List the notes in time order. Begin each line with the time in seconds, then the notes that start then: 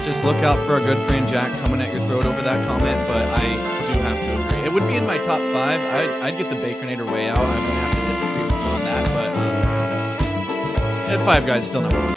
Already playing: F3 A3 C4 D4 F4 G4 A4 D5
0.09 D3, low conga
0.22 A2 G3 A#3 C4 C#4 E4 A4 E5, open hi-hat, muted conga, high conga
0.29 C#4
0.52 E3 G3 C#4 G4 A4, kick, closed hi-hat, muted conga, low conga
0.68 high conga
0.81 A2, open hi-hat, muted conga
0.97 high conga
1.09 A2, kick, snare, clap, closed hi-hat, muted conga
1.24 high conga
1.37 E3 G3 C#4 G4, open hi-hat
1.53 snare, low conga
1.65 G2, kick, closed hi-hat
1.94 A2, open hi-hat, muted conga, high conga
2.22 A3 C#4, kick, snare, clap, closed hi-hat, muted conga
2.38 low conga
2.51 A2 G3 A#3 C#4 E4 A4, open hi-hat, high conga
2.67 C#2
2.79 D2 F3 A3 C4 D4 A4 C5 F5, kick, closed hi-hat, cowbell, muted conga, low conga
2.95 high conga
3.08 D2, open hi-hat
3.24 high conga
3.36 C2 F4, kick, snare, clap, closed hi-hat, cowbell, muted conga
3.52 high conga
3.65 F3 A3 D4 A4, open hi-hat
3.79 A4, snare, low conga
3.93 D2 G4, kick, closed hi-hat, cowbell
4.22 D2, open hi-hat, muted conga, high conga
4.36 F4
4.50 D3, kick, snare, clap, closed hi-hat, cowbell
4.65 low conga
4.79 A2 G3 A3 C4 E4 A4 E5, open hi-hat, cowbell, muted conga, high conga
4.93 G#2 D4
5.07 E3 G3 C4 G4
5.93 E3 G3 C4 G4
7.07 G3 A3 C4 E4 A4
7.35 D2 F3 A3 C4 D4 F4 A4 D5, kick, crash, cowbell, muted conga, low conga
7.51 high conga
7.64 D2, open hi-hat, cowbell, muted conga
7.93 C2, kick, snare, clap, closed hi-hat, cowbell, muted conga
8.08 high conga
8.21 F3 A3 C4 D4 A4, open hi-hat, muted conga
8.37 snare, low conga
8.49 E4 F4 F5, kick, closed hi-hat, cowbell, muted conga
8.65 D2
8.77 D4, open hi-hat, high conga
8.92 D2 E3 A3 C4 D4 A4
8.99 F3
9.06 D3, kick, snare, clap, closed hi-hat, cowbell
9.34 A2 G3 A#3 C4 C#4 E4 A4 E5, open hi-hat, muted conga, high conga
9.42 C#4
9.51 G#2
9.62 A2, kick, closed hi-hat, cowbell, muted conga, low conga
9.80 high conga
9.91 A2, open hi-hat, cowbell, muted conga
10.19 G2 E4, kick, snare, clap, closed hi-hat, cowbell, muted conga
10.36 high conga
10.48 G3 A#3 C#4 E4 A4, open hi-hat, muted conga
10.63 snare, low conga
10.75 A2 C#4, kick, closed hi-hat, cowbell, muted conga
11.06 A2, open hi-hat, muted conga, high conga
11.19 G3 A#3 C#4 E4 A4
11.33 A3, kick, snare, clap, closed hi-hat, cowbell
11.50 A3
11.62 open hi-hat, high conga
11.79 E3
11.90 D2 F3 A3 C4 D4 F4 A4 D5, kick, closed hi-hat, cowbell, muted conga, low conga
12.06 high conga